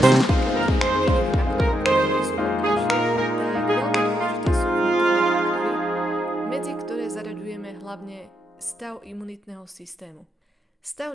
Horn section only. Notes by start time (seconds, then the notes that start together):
0.03 C5
0.55 A#4
0.81 C5
1.07 C5
1.59 A#4
1.85 C5
2.64 G#4
2.90 A#4
3.16 A#4
3.68 G#4
3.94 G#4
4.21 F4
4.47 F4